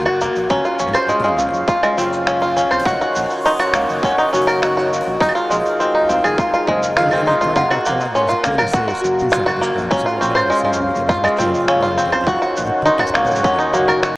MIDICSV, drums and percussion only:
0, 0, Header, 1, 2, 480
1, 0, Start_track
1, 0, Tempo, 588235
1, 410, Time_signature, 4, 2, 24, 8
1, 11552, End_track
2, 0, Start_track
2, 0, Title_t, "Drums"
2, 44, Note_on_c, 9, 75, 77
2, 126, Note_off_c, 9, 75, 0
2, 169, Note_on_c, 9, 69, 72
2, 251, Note_off_c, 9, 69, 0
2, 289, Note_on_c, 9, 69, 29
2, 371, Note_off_c, 9, 69, 0
2, 406, Note_on_c, 9, 69, 41
2, 409, Note_on_c, 9, 36, 104
2, 488, Note_off_c, 9, 69, 0
2, 490, Note_off_c, 9, 36, 0
2, 528, Note_on_c, 9, 69, 21
2, 609, Note_off_c, 9, 69, 0
2, 646, Note_on_c, 9, 69, 77
2, 727, Note_off_c, 9, 69, 0
2, 763, Note_on_c, 9, 75, 66
2, 766, Note_on_c, 9, 69, 33
2, 844, Note_off_c, 9, 75, 0
2, 848, Note_off_c, 9, 69, 0
2, 888, Note_on_c, 9, 69, 41
2, 969, Note_off_c, 9, 69, 0
2, 1009, Note_on_c, 9, 69, 19
2, 1090, Note_off_c, 9, 69, 0
2, 1130, Note_on_c, 9, 69, 75
2, 1211, Note_off_c, 9, 69, 0
2, 1254, Note_on_c, 9, 69, 31
2, 1335, Note_off_c, 9, 69, 0
2, 1369, Note_on_c, 9, 36, 121
2, 1373, Note_on_c, 9, 69, 45
2, 1450, Note_off_c, 9, 36, 0
2, 1454, Note_off_c, 9, 69, 0
2, 1493, Note_on_c, 9, 75, 75
2, 1497, Note_on_c, 9, 69, 23
2, 1575, Note_off_c, 9, 75, 0
2, 1578, Note_off_c, 9, 69, 0
2, 1616, Note_on_c, 9, 69, 79
2, 1697, Note_off_c, 9, 69, 0
2, 1737, Note_on_c, 9, 69, 34
2, 1819, Note_off_c, 9, 69, 0
2, 1852, Note_on_c, 9, 26, 79
2, 1856, Note_on_c, 9, 69, 44
2, 1934, Note_off_c, 9, 26, 0
2, 1938, Note_off_c, 9, 69, 0
2, 1977, Note_on_c, 9, 69, 22
2, 2058, Note_off_c, 9, 69, 0
2, 2098, Note_on_c, 9, 69, 73
2, 2179, Note_off_c, 9, 69, 0
2, 2215, Note_on_c, 9, 75, 71
2, 2218, Note_on_c, 9, 69, 31
2, 2296, Note_off_c, 9, 75, 0
2, 2300, Note_off_c, 9, 69, 0
2, 2329, Note_on_c, 9, 36, 115
2, 2341, Note_on_c, 9, 69, 43
2, 2411, Note_off_c, 9, 36, 0
2, 2423, Note_off_c, 9, 69, 0
2, 2459, Note_on_c, 9, 69, 21
2, 2541, Note_off_c, 9, 69, 0
2, 2575, Note_on_c, 9, 69, 77
2, 2656, Note_off_c, 9, 69, 0
2, 2693, Note_on_c, 9, 69, 31
2, 2775, Note_off_c, 9, 69, 0
2, 2819, Note_on_c, 9, 69, 41
2, 2900, Note_off_c, 9, 69, 0
2, 2934, Note_on_c, 9, 75, 65
2, 2938, Note_on_c, 9, 69, 20
2, 3015, Note_off_c, 9, 75, 0
2, 3019, Note_off_c, 9, 69, 0
2, 3049, Note_on_c, 9, 26, 74
2, 3052, Note_on_c, 9, 69, 83
2, 3130, Note_off_c, 9, 26, 0
2, 3134, Note_off_c, 9, 69, 0
2, 3175, Note_on_c, 9, 69, 32
2, 3257, Note_off_c, 9, 69, 0
2, 3288, Note_on_c, 9, 36, 125
2, 3295, Note_on_c, 9, 69, 44
2, 3370, Note_off_c, 9, 36, 0
2, 3377, Note_off_c, 9, 69, 0
2, 3416, Note_on_c, 9, 69, 24
2, 3498, Note_off_c, 9, 69, 0
2, 3539, Note_on_c, 9, 69, 81
2, 3621, Note_off_c, 9, 69, 0
2, 3655, Note_on_c, 9, 75, 66
2, 3659, Note_on_c, 9, 69, 33
2, 3737, Note_off_c, 9, 75, 0
2, 3740, Note_off_c, 9, 69, 0
2, 3777, Note_on_c, 9, 26, 72
2, 3781, Note_on_c, 9, 69, 46
2, 3859, Note_off_c, 9, 26, 0
2, 3862, Note_off_c, 9, 69, 0
2, 3904, Note_on_c, 9, 69, 22
2, 3986, Note_off_c, 9, 69, 0
2, 4022, Note_on_c, 9, 69, 74
2, 4104, Note_off_c, 9, 69, 0
2, 4247, Note_on_c, 9, 36, 113
2, 4259, Note_on_c, 9, 69, 41
2, 4315, Note_on_c, 9, 75, 74
2, 4329, Note_off_c, 9, 36, 0
2, 4341, Note_off_c, 9, 69, 0
2, 4377, Note_on_c, 9, 69, 21
2, 4396, Note_off_c, 9, 75, 0
2, 4458, Note_off_c, 9, 69, 0
2, 4496, Note_on_c, 9, 69, 77
2, 4577, Note_off_c, 9, 69, 0
2, 4615, Note_on_c, 9, 69, 29
2, 4697, Note_off_c, 9, 69, 0
2, 4736, Note_on_c, 9, 69, 43
2, 4818, Note_off_c, 9, 69, 0
2, 4973, Note_on_c, 9, 69, 76
2, 5055, Note_off_c, 9, 69, 0
2, 5093, Note_on_c, 9, 75, 76
2, 5097, Note_on_c, 9, 69, 34
2, 5175, Note_off_c, 9, 75, 0
2, 5179, Note_off_c, 9, 69, 0
2, 5207, Note_on_c, 9, 36, 127
2, 5214, Note_on_c, 9, 69, 41
2, 5288, Note_off_c, 9, 36, 0
2, 5295, Note_off_c, 9, 69, 0
2, 5333, Note_on_c, 9, 69, 23
2, 5414, Note_off_c, 9, 69, 0
2, 5446, Note_on_c, 9, 36, 65
2, 5528, Note_off_c, 9, 36, 0
2, 5571, Note_on_c, 9, 69, 74
2, 5653, Note_off_c, 9, 69, 0
2, 5685, Note_on_c, 9, 26, 77
2, 5689, Note_on_c, 9, 69, 43
2, 5766, Note_off_c, 9, 26, 0
2, 5770, Note_off_c, 9, 69, 0
2, 5803, Note_on_c, 9, 75, 71
2, 5807, Note_on_c, 9, 69, 23
2, 5885, Note_off_c, 9, 75, 0
2, 5888, Note_off_c, 9, 69, 0
2, 6049, Note_on_c, 9, 69, 32
2, 6130, Note_off_c, 9, 69, 0
2, 6166, Note_on_c, 9, 69, 43
2, 6167, Note_on_c, 9, 36, 102
2, 6248, Note_off_c, 9, 69, 0
2, 6249, Note_off_c, 9, 36, 0
2, 6287, Note_on_c, 9, 75, 69
2, 6291, Note_on_c, 9, 69, 19
2, 6369, Note_off_c, 9, 75, 0
2, 6373, Note_off_c, 9, 69, 0
2, 6408, Note_on_c, 9, 69, 80
2, 6490, Note_off_c, 9, 69, 0
2, 6531, Note_on_c, 9, 69, 30
2, 6612, Note_off_c, 9, 69, 0
2, 6652, Note_on_c, 9, 69, 39
2, 6734, Note_off_c, 9, 69, 0
2, 6777, Note_on_c, 9, 69, 18
2, 6858, Note_off_c, 9, 69, 0
2, 6887, Note_on_c, 9, 26, 64
2, 6890, Note_on_c, 9, 69, 71
2, 6968, Note_off_c, 9, 26, 0
2, 6972, Note_off_c, 9, 69, 0
2, 7007, Note_on_c, 9, 75, 78
2, 7011, Note_on_c, 9, 69, 31
2, 7089, Note_off_c, 9, 75, 0
2, 7093, Note_off_c, 9, 69, 0
2, 7127, Note_on_c, 9, 36, 125
2, 7135, Note_on_c, 9, 69, 44
2, 7209, Note_off_c, 9, 36, 0
2, 7217, Note_off_c, 9, 69, 0
2, 7257, Note_on_c, 9, 69, 22
2, 7338, Note_off_c, 9, 69, 0
2, 7378, Note_on_c, 9, 69, 75
2, 7460, Note_off_c, 9, 69, 0
2, 7498, Note_on_c, 9, 69, 30
2, 7579, Note_off_c, 9, 69, 0
2, 7611, Note_on_c, 9, 26, 72
2, 7615, Note_on_c, 9, 69, 44
2, 7693, Note_off_c, 9, 26, 0
2, 7697, Note_off_c, 9, 69, 0
2, 7733, Note_on_c, 9, 75, 74
2, 7737, Note_on_c, 9, 69, 21
2, 7814, Note_off_c, 9, 75, 0
2, 7818, Note_off_c, 9, 69, 0
2, 7854, Note_on_c, 9, 69, 71
2, 7935, Note_off_c, 9, 69, 0
2, 7979, Note_on_c, 9, 69, 31
2, 8061, Note_off_c, 9, 69, 0
2, 8089, Note_on_c, 9, 36, 108
2, 8096, Note_on_c, 9, 69, 42
2, 8171, Note_off_c, 9, 36, 0
2, 8178, Note_off_c, 9, 69, 0
2, 8219, Note_on_c, 9, 69, 20
2, 8301, Note_off_c, 9, 69, 0
2, 8339, Note_on_c, 9, 69, 75
2, 8420, Note_off_c, 9, 69, 0
2, 8457, Note_on_c, 9, 75, 77
2, 8461, Note_on_c, 9, 69, 29
2, 8538, Note_off_c, 9, 75, 0
2, 8542, Note_off_c, 9, 69, 0
2, 8579, Note_on_c, 9, 69, 41
2, 8661, Note_off_c, 9, 69, 0
2, 8756, Note_on_c, 9, 69, 69
2, 8837, Note_off_c, 9, 69, 0
2, 8936, Note_on_c, 9, 69, 30
2, 9018, Note_off_c, 9, 69, 0
2, 9050, Note_on_c, 9, 36, 113
2, 9058, Note_on_c, 9, 69, 42
2, 9132, Note_off_c, 9, 36, 0
2, 9140, Note_off_c, 9, 69, 0
2, 9176, Note_on_c, 9, 75, 82
2, 9180, Note_on_c, 9, 69, 20
2, 9258, Note_off_c, 9, 75, 0
2, 9261, Note_off_c, 9, 69, 0
2, 9299, Note_on_c, 9, 69, 71
2, 9380, Note_off_c, 9, 69, 0
2, 9419, Note_on_c, 9, 69, 31
2, 9500, Note_off_c, 9, 69, 0
2, 9533, Note_on_c, 9, 26, 70
2, 9537, Note_on_c, 9, 69, 39
2, 9615, Note_off_c, 9, 26, 0
2, 9618, Note_off_c, 9, 69, 0
2, 9653, Note_on_c, 9, 69, 21
2, 9735, Note_off_c, 9, 69, 0
2, 9775, Note_on_c, 9, 69, 64
2, 9857, Note_off_c, 9, 69, 0
2, 9892, Note_on_c, 9, 75, 79
2, 9896, Note_on_c, 9, 69, 29
2, 9974, Note_off_c, 9, 75, 0
2, 9977, Note_off_c, 9, 69, 0
2, 10010, Note_on_c, 9, 36, 95
2, 10017, Note_on_c, 9, 69, 40
2, 10091, Note_off_c, 9, 36, 0
2, 10098, Note_off_c, 9, 69, 0
2, 10133, Note_on_c, 9, 69, 18
2, 10215, Note_off_c, 9, 69, 0
2, 10253, Note_on_c, 9, 69, 73
2, 10335, Note_off_c, 9, 69, 0
2, 10492, Note_on_c, 9, 69, 38
2, 10574, Note_off_c, 9, 69, 0
2, 10608, Note_on_c, 9, 75, 74
2, 10612, Note_on_c, 9, 69, 17
2, 10690, Note_off_c, 9, 75, 0
2, 10693, Note_off_c, 9, 69, 0
2, 10732, Note_on_c, 9, 26, 68
2, 10736, Note_on_c, 9, 69, 30
2, 10813, Note_off_c, 9, 26, 0
2, 10817, Note_off_c, 9, 69, 0
2, 10817, Note_on_c, 9, 69, 45
2, 10859, Note_off_c, 9, 69, 0
2, 10859, Note_on_c, 9, 69, 32
2, 10895, Note_off_c, 9, 69, 0
2, 10895, Note_on_c, 9, 69, 59
2, 10970, Note_on_c, 9, 36, 117
2, 10972, Note_off_c, 9, 69, 0
2, 10972, Note_on_c, 9, 69, 42
2, 11051, Note_off_c, 9, 36, 0
2, 11053, Note_off_c, 9, 69, 0
2, 11092, Note_on_c, 9, 69, 23
2, 11174, Note_off_c, 9, 69, 0
2, 11211, Note_on_c, 9, 69, 73
2, 11292, Note_off_c, 9, 69, 0
2, 11332, Note_on_c, 9, 75, 78
2, 11336, Note_on_c, 9, 69, 31
2, 11413, Note_off_c, 9, 75, 0
2, 11417, Note_off_c, 9, 69, 0
2, 11450, Note_on_c, 9, 26, 71
2, 11454, Note_on_c, 9, 69, 41
2, 11532, Note_off_c, 9, 26, 0
2, 11535, Note_off_c, 9, 69, 0
2, 11552, End_track
0, 0, End_of_file